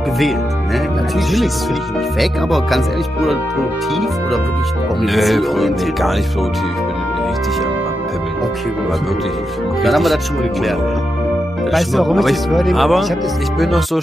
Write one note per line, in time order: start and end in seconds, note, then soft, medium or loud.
0.00 4.87 A#4 medium
0.00 0.86 F5 medium
0.00 0.07 F5 medium
0.00 0.86 D6 medium
0.06 0.33 A#1 loud
0.06 0.69 A#2 medium
0.06 0.84 D4 medium
0.06 0.84 F4 medium
0.06 0.47 G#4 medium
0.06 0.87 G#5 medium
0.33 0.47 C2 medium
0.33 0.43 A#3 medium
0.33 0.43 F4 medium
0.33 0.44 G#4 medium
0.33 0.44 D5 medium
0.47 0.82 D2 medium
0.47 0.71 G4 medium
0.73 0.78 A#3 medium
0.73 0.79 F4 medium
0.73 0.87 G4 medium
0.73 0.79 G#4 medium
0.73 0.79 D5 medium
0.81 0.88 A#3 medium
0.81 0.88 F4 medium
0.81 0.88 G#4 soft
0.81 0.88 D5 medium
0.88 1.10 D#2 medium
0.88 1.50 D#3 medium
0.88 1.65 A#3 medium
0.88 1.28 D#4 medium
0.88 1.14 F#4 medium
0.88 4.07 D#5 medium
0.88 2.48 F#5 soft
0.88 4.07 D#6 medium
1.13 1.26 D2 medium
1.13 1.18 A#3 medium
1.13 1.19 D#4 medium
1.13 1.19 F#4 medium
1.13 1.27 A#4 medium
1.13 1.19 D#5 medium
1.20 1.33 A#3 medium
1.20 1.33 D#4 medium
1.20 1.34 F#4 medium
1.20 1.34 D#5 medium
1.28 1.62 C2 medium
1.28 2.31 D#4 medium
1.28 2.31 F#4 medium
1.28 2.31 A#4 medium
1.53 1.59 A#3 medium
1.53 1.59 D#4 medium
1.53 1.59 F#4 medium
1.53 1.59 A4 medium
1.61 1.74 A#3 medium
1.61 1.74 D#4 medium
1.61 1.74 F#4 medium
1.61 1.74 F#5 medium
1.68 2.03 A#1 medium
1.94 2.04 A#3 medium
1.94 2.05 D#4 medium
1.94 2.05 F#4 medium
1.94 2.05 D#5 loud
2.09 2.43 D2 medium
2.34 2.39 A#3 medium
2.34 2.40 D#4 medium
2.34 2.40 F#4 medium
2.34 2.40 D#5 medium
2.41 2.49 A#3 medium
2.41 2.49 D#4 medium
2.41 2.49 F#4 medium
2.41 2.49 D#5 medium
2.49 2.71 D#2 medium
2.49 3.11 D#3 medium
2.49 3.26 A#3 medium
2.49 3.26 D#4 medium
2.49 2.87 G4 medium
2.49 4.09 G5 medium
2.75 2.87 D2 medium
2.75 2.80 A#3 medium
2.75 2.80 D#4 medium
2.75 2.80 G4 medium
2.75 2.81 D#5 medium
2.82 2.95 A#3 medium
2.82 2.95 D#4 medium
2.82 2.95 G4 medium
2.82 2.96 C5 medium
2.89 3.23 C2 medium
3.15 3.20 A#3 medium
3.15 3.20 D#4 medium
3.15 3.21 G4 medium
3.15 3.28 A#4 medium
3.15 3.21 D#5 medium
3.22 3.35 A#3 medium
3.22 3.35 D#4 medium
3.22 3.36 G4 medium
3.22 3.36 C5 medium
3.29 3.63 A#1 medium
3.29 3.69 D#4 medium
3.29 3.69 G4 medium
3.29 3.67 A#4 medium
3.55 3.65 A#3 medium
3.55 3.66 D#4 medium
3.55 3.66 G4 medium
3.55 3.66 C5 medium
3.69 4.04 A1 medium
3.69 4.07 D#4 medium
3.69 4.07 G4 medium
3.69 4.07 A#4 loud
3.94 4.00 A#3 medium
3.94 4.00 D#4 medium
3.94 4.00 G4 medium
3.94 4.01 D#5 medium
4.02 4.09 A#3 medium
4.02 4.09 D#4 medium
4.02 4.10 G4 medium
4.02 4.10 D5 medium
4.09 4.32 F2 loud
4.09 4.86 F4 medium
4.09 5.69 C5 medium
4.09 4.76 C5 loud
4.09 7.28 F5 soft
4.09 5.69 C6 medium
4.34 4.48 D2 medium
4.34 4.40 A#3 medium
4.34 4.40 C4 medium
4.34 4.41 F4 medium
4.34 4.41 C5 medium
4.42 4.55 A#3 medium
4.42 4.55 C4 medium
4.42 4.56 F4 medium
4.42 4.56 C5 medium
4.50 4.84 D#2 medium
4.75 4.80 A#3 medium
4.75 4.81 C4 medium
4.75 4.81 F4 medium
4.75 4.90 G4 medium
4.75 4.81 C5 medium
4.82 4.90 A#3 medium
4.82 4.90 C4 medium
4.82 4.90 F4 medium
4.82 4.90 D#5 medium
4.90 5.24 F2 medium
4.90 5.66 C4 medium
4.90 5.66 F4 medium
4.90 5.31 A4 medium
4.90 5.70 A4 medium
5.15 5.26 A3 medium
5.15 5.26 C4 medium
5.15 5.26 F4 medium
5.15 5.27 C5 medium
5.30 5.64 A1 medium
5.55 5.61 A3 medium
5.55 5.61 C4 medium
5.55 5.61 F4 medium
5.55 5.62 C5 medium
5.63 5.71 A3 medium
5.63 5.71 C4 medium
5.63 5.71 F4 soft
5.63 5.71 C5 medium
5.70 5.92 A#1 medium
5.70 6.33 A#2 medium
5.70 6.47 A#3 medium
5.70 6.47 D4 medium
5.70 6.08 G4 medium
5.70 7.30 A#4 medium
5.70 7.30 D5 soft
5.70 7.30 D6 medium
5.96 6.08 C2 medium
5.96 6.01 A#3 medium
5.96 6.02 D4 medium
5.96 6.02 F4 medium
5.96 6.02 D5 medium
6.03 6.16 A#3 medium
6.03 6.16 D4 medium
6.03 6.17 F4 medium
6.03 6.17 G4 medium
6.10 6.44 D2 medium
6.36 6.41 A#3 medium
6.36 6.42 D4 medium
6.36 6.42 F4 medium
6.36 6.50 A#4 medium
6.36 6.42 F5 medium
6.43 6.56 A#3 medium
6.43 6.56 D4 medium
6.43 6.56 F4 medium
6.43 6.57 A4 medium
6.51 6.85 F2 medium
6.51 6.91 D4 medium
6.51 6.91 F4 medium
6.51 6.89 A#4 medium
6.76 6.86 A#3 medium
6.76 6.87 D4 medium
6.76 6.87 F4 medium
6.76 6.87 C5 medium
6.91 7.25 B1 medium
6.91 7.29 D4 medium
6.91 7.29 F4 medium
6.91 7.29 A#4 medium
7.17 7.22 A#3 medium
7.17 7.22 D4 medium
7.17 7.22 F4 medium
7.17 7.22 D5 medium
7.24 7.31 A#3 medium
7.24 7.31 D4 medium
7.24 7.31 F4 medium
7.24 7.31 F5 medium
7.31 7.53 C2 loud
7.31 7.93 C3 medium
7.31 8.07 E4 medium
7.31 8.90 G4 medium
7.31 8.07 G4 medium
7.31 10.48 C5 soft
7.31 7.97 C5 loud
7.31 8.90 E5 soft
7.31 10.48 C6 medium
7.56 7.69 A#1 medium
7.56 7.62 G3 medium
7.56 7.62 C4 medium
7.56 7.62 E4 medium
7.56 7.62 C5 medium
7.63 7.76 G3 medium
7.63 7.77 C4 medium
7.63 7.77 E4 medium
7.63 7.77 D5 medium
7.71 8.05 A1 medium
7.96 8.02 G3 medium
7.96 8.02 C4 medium
7.96 8.02 E4 medium
7.96 8.02 C5 medium
7.96 8.11 C5 medium
8.03 8.17 G3 medium
8.03 8.17 C4 medium
8.03 8.17 E4 medium
8.03 8.17 C5 medium
8.11 8.45 G1 medium
8.11 8.87 E4 medium
8.11 8.87 G4 medium
8.11 8.49 C5 medium
8.37 8.47 G3 medium
8.37 8.47 C4 medium
8.37 8.47 E4 medium
8.37 8.47 C5 medium
8.51 8.85 A#1 medium
8.77 8.82 G3 medium
8.77 8.82 C4 medium
8.77 8.82 E4 medium
8.77 8.82 A4 medium
8.83 8.91 G3 medium
8.83 8.91 C4 medium
8.83 8.91 E4 medium
8.83 8.91 A#4 medium
8.90 9.13 F1 loud
8.90 9.67 A#3 medium
8.90 9.67 C4 medium
8.90 9.53 G4 loud
8.90 9.70 A#4 medium
8.90 10.49 F5 medium
9.17 9.29 A1 medium
9.17 9.22 A#3 medium
9.17 9.22 C4 medium
9.17 9.22 F4 medium
9.17 9.22 C5 medium
9.23 9.36 A#3 medium
9.23 9.37 C4 medium
9.23 9.37 F4 medium
9.23 9.37 A4 medium
9.31 9.65 A#1 medium
9.57 9.62 A#3 medium
9.57 9.62 C4 medium
9.57 9.62 F4 medium
9.57 9.64 A4 medium
9.57 9.62 A#4 medium
9.63 9.71 A#3 medium
9.63 9.71 C4 medium
9.63 9.71 F4 medium
9.63 9.71 C5 medium
9.71 10.05 F1 medium
9.71 10.11 C4 medium
9.71 10.09 G4 medium
9.71 10.50 A4 medium
9.97 10.07 A3 medium
9.97 10.07 C4 medium
9.97 10.07 F4 medium
9.97 10.07 C5 medium
10.11 10.45 C2 medium
10.11 10.49 A3 medium
10.11 10.49 C4 medium
10.11 10.52 F4 medium
10.36 10.42 A3 medium
10.36 10.42 C4 medium
10.36 10.42 F4 medium
10.36 10.42 C5 medium
10.44 10.51 A3 medium
10.44 10.51 C4 medium
10.44 10.51 F4 medium
10.44 10.51 C5 medium
10.51 10.73 A#1 medium
10.51 11.13 A#2 medium
10.51 11.67 A#3 medium
10.51 11.68 D4 medium
10.51 11.68 F4 medium
10.51 12.88 A#4 medium
10.51 13.68 D5 soft
10.51 12.88 F5 soft
10.51 12.88 D6 medium
10.77 10.89 C2 medium
10.77 10.82 A#3 medium
10.77 10.82 D4 medium
10.77 10.82 F4 medium
10.77 10.82 D5 medium
10.84 10.97 A#3 medium
10.84 10.97 D4 medium
10.84 10.97 F4 medium
10.84 10.97 A4 medium
10.91 11.25 D2 medium
11.16 11.22 A#3 medium
11.16 11.22 D4 medium
11.16 11.22 F4 medium
11.16 11.22 D5 medium
11.24 11.37 A#3 medium
11.24 11.37 D4 medium
11.24 11.37 F4 medium
11.24 11.37 D5 medium
11.31 11.65 F2 medium
11.56 11.67 A#3 medium
11.56 11.67 D4 medium
11.56 11.67 F4 medium
11.56 11.67 C5 medium
11.71 12.05 F2 medium
11.96 12.01 A#3 medium
11.96 12.02 D4 medium
11.96 12.02 F4 medium
11.96 12.02 D5 medium
12.03 12.16 A#3 medium
12.03 12.16 D4 medium
12.03 12.16 F4 soft
12.03 12.17 A#4 medium
12.11 12.33 A#1 loud
12.11 12.73 A#2 medium
12.11 12.87 A#3 medium
12.11 12.87 D4 medium
12.11 12.73 G4 medium
12.35 12.49 C2 medium
12.35 12.41 A#3 medium
12.35 12.41 D4 medium
12.35 12.42 F4 medium
12.35 12.42 G4 medium
12.43 12.56 A#3 medium
12.43 12.56 D4 medium
12.43 12.56 F4 medium
12.43 12.57 D5 medium
12.50 12.85 D2 medium
12.76 12.81 A#3 medium
12.76 12.81 D4 medium
12.76 12.82 F4 medium
12.76 12.91 A4 medium
12.76 12.82 A#4 medium
12.83 12.90 A#3 medium
12.83 12.90 D4 medium
12.83 12.91 F4 medium
12.83 12.91 D5 medium
12.90 13.24 A#1 medium
12.90 13.52 A#2 medium
12.90 13.67 C4 medium
12.90 13.67 D4 medium
12.90 13.70 G#4 medium
12.90 13.31 G#4 medium
12.90 13.87 G5 medium
12.90 13.70 C6 medium
13.16 13.26 G#3 medium
13.16 13.27 D4 medium
13.16 13.27 G4 medium
13.16 13.27 C5 medium
13.30 13.65 D2 medium
13.30 13.56 G4 medium
13.56 13.61 G#3 medium
13.56 13.61 D4 medium
13.56 13.61 G4 medium
13.56 13.70 G4 medium
13.56 13.62 D5 medium
13.62 13.70 G#3 medium
13.62 13.70 D4 medium
13.62 13.70 G4 soft
13.62 13.71 C5 medium
13.70 13.87 D#2 loud
13.70 13.87 D#3 medium
13.70 13.87 A#3 medium
13.70 13.87 F4 medium
13.70 13.87 A#4 medium
13.70 13.87 D#5 soft
13.70 13.87 D#6 medium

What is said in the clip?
gewählt. Ne? Natürlich, Natürlich, schießt du dich nicht weg, aber ganz ehrlich, Bruder, produktiv oder wirklich orientiert? pro- nee, gar nicht produktiv. Ich bin richtig am, am Pimmeln. Okay, gut. Aber gut, wirklich, gut. ich mach Dann haben wir das schon mal geklärt. Das Weißt du, warum gut. Aber ich das Wording, Aber ich das, ich bin noch so